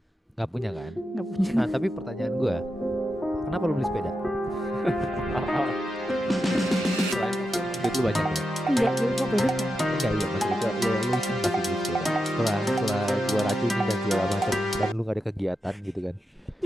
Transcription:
0.55 7.08 G#3 medium
0.55 7.08 F4 medium
0.55 0.81 G4 medium
0.55 7.08 G4 medium
0.55 7.08 C5 medium
0.96 1.50 F4 medium
1.58 2.11 D#4 medium
2.19 2.73 C4 medium
2.81 3.07 C4 medium
3.22 3.76 D#4 medium
3.84 4.09 G#4 medium
4.25 4.78 G4 medium
4.86 5.40 F4 medium
5.48 6.02 D#4 medium
6.10 6.35 C4 medium
6.30 snare medium
6.30 reverse cymbal medium
6.44 snare medium
6.51 7.04 C4 medium
6.58 snare medium
6.71 snare medium
6.85 snare loud
6.99 snare loud
7.12 7.38 G3 medium
7.12 14.92 G3 medium
7.12 14.92 F4 medium
7.12 7.38 G4 loud
7.12 14.92 G4 medium
7.12 13.66 C5 medium
7.12 closed hi-hat medium
7.23 low woodblock soft
7.33 closed hi-hat medium
7.53 8.07 F3 medium
7.53 8.07 F4 medium
7.53 closed hi-hat medium
7.74 closed hi-hat medium
7.84 closed hi-hat soft
7.84 low woodblock soft
7.95 closed hi-hat medium
8.15 8.69 D#3 medium
8.15 8.69 D#4 medium
8.15 closed hi-hat medium
8.26 low woodblock soft
8.36 closed hi-hat medium
8.56 closed hi-hat medium
8.67 low woodblock soft
8.76 9.30 C3 medium
8.76 9.30 C4 medium
8.76 closed hi-hat medium
8.87 low woodblock medium
8.97 closed hi-hat medium
9.18 closed hi-hat medium
9.38 9.64 C3 medium
9.38 9.64 C4 medium
9.38 closed hi-hat medium
9.49 closed hi-hat soft
9.49 low woodblock soft
9.59 closed hi-hat medium
9.79 10.33 D#3 medium
9.79 10.33 D#4 medium
9.79 closed hi-hat medium
10.00 closed hi-hat medium
10.21 closed hi-hat medium
10.41 10.67 G#3 medium
10.41 10.67 G#4 loud
10.41 closed hi-hat medium
10.52 low woodblock medium
10.62 closed hi-hat soft
10.82 11.36 G3 medium
10.82 11.36 G4 medium
10.82 closed hi-hat medium
11.03 closed hi-hat soft
11.13 closed hi-hat soft
11.13 low woodblock soft
11.23 closed hi-hat medium
11.44 11.97 F3 medium
11.44 11.97 F4 medium
11.44 closed hi-hat medium
11.54 low woodblock medium
11.64 closed hi-hat medium
11.85 closed hi-hat medium
11.95 low woodblock soft
12.05 12.59 D#3 medium
12.05 12.59 D#4 medium
12.05 closed hi-hat medium
12.16 low woodblock medium
12.26 closed hi-hat soft
12.47 closed hi-hat medium
12.67 12.93 C3 medium
12.67 12.93 C4 medium
12.67 closed hi-hat soft
12.78 closed hi-hat soft
12.78 low woodblock medium
12.88 closed hi-hat medium
13.08 13.62 C3 medium
13.08 13.62 C4 medium
13.08 closed hi-hat medium
13.29 closed hi-hat medium
13.39 closed hi-hat soft
13.49 closed hi-hat medium
13.70 13.96 G3 medium
13.70 13.96 G4 medium
13.70 14.92 A#4 medium
13.70 closed hi-hat medium
13.70 riser medium
13.80 low woodblock medium
13.91 closed hi-hat medium
14.11 14.51 F3 medium
14.11 14.51 F4 medium
14.11 closed hi-hat medium
14.32 closed hi-hat soft
14.42 closed hi-hat soft
14.42 low woodblock medium
14.52 14.78 G3 medium
14.52 14.78 G4 medium
14.52 closed hi-hat medium
14.73 closed hi-hat medium
14.83 low woodblock medium

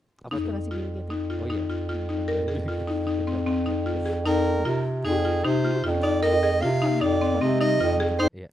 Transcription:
0.31 4.23 F2 medium
0.31 0.55 D#4 medium
0.71 0.95 F4 soft
1.10 1.22 D#4 soft
1.30 1.42 F4 soft
1.50 1.62 D#4 medium
1.70 1.82 F4 soft
1.89 2.01 F4 medium
2.09 2.21 D#4 soft
2.28 2.40 A#4 medium
2.48 2.60 G#4 soft
2.68 2.80 F4 medium
2.87 3.00 D#4 medium
3.07 3.19 D#4 medium
3.27 3.39 C4 medium
3.47 3.59 C4 medium
3.66 3.78 D#4 medium
3.86 3.98 F4 medium
4.06 4.18 G#4 medium
4.26 4.63 F2 medium
4.26 4.49 D#4 medium
4.26 4.81 A#4 medium
4.65 5.02 C3 medium
4.65 4.89 F4 medium
5.04 5.42 F2 medium
5.04 5.17 D#4 medium
5.04 5.46 G#4 medium
5.25 5.37 F4 medium
5.44 5.81 C3 medium
5.44 5.56 D#4 medium
5.44 5.84 C5 medium
5.65 5.76 F4 medium
5.84 6.21 F2 medium
5.84 5.96 F4 medium
6.02 6.15 D#4 medium
6.02 6.21 D5 medium
6.22 6.60 F2 medium
6.22 6.35 A#4 medium
6.22 6.63 D#5 medium
6.43 6.55 G#4 medium
6.61 7.00 C3 medium
6.61 6.74 F4 medium
6.61 7.02 F5 medium
6.82 6.94 D#4 medium
7.00 7.39 F2 medium
7.00 7.13 D#4 medium
7.00 7.42 D5 medium
7.21 7.33 C4 medium
7.41 7.78 C3 medium
7.41 7.53 C4 medium
7.41 7.60 D#5 medium
7.61 7.73 D#4 medium
7.61 7.97 D#5 medium
7.80 8.17 F2 medium
7.80 7.92 F4 medium
8.00 8.12 G#4 medium
8.19 8.28 F2 medium
8.19 8.28 D#4 medium
8.19 8.28 C5 medium

